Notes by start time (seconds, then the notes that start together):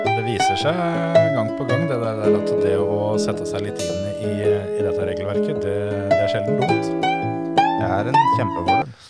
0.04 A2 G4 G5
0.40 E4 G5
0.60 A2
0.94 C#4
1.15 A2 E5
1.48 E4
1.68 A2 C#5
2.03 C#4
2.23 E2 E3 G#3 D4 G#4
2.58 D4
2.79 E2
3.14 G#3
3.33 E2
3.68 B3
3.79 D4
3.89 E2
4.23 G#3
4.44 E2 G#4
4.80 D4
5.00 E2
5.34 G#3
5.55 E2
5.91 D4
6.11 E2 E5
6.47 G#3
6.62 F#5
6.67 A2 E3 C#4 E4 G4 G5
7.01 E4 G5
7.22 A2
7.56 C#4 A5
7.78 A2
8.12 E4 B5
8.32 A2
8.58 A5
8.66 C#4 G5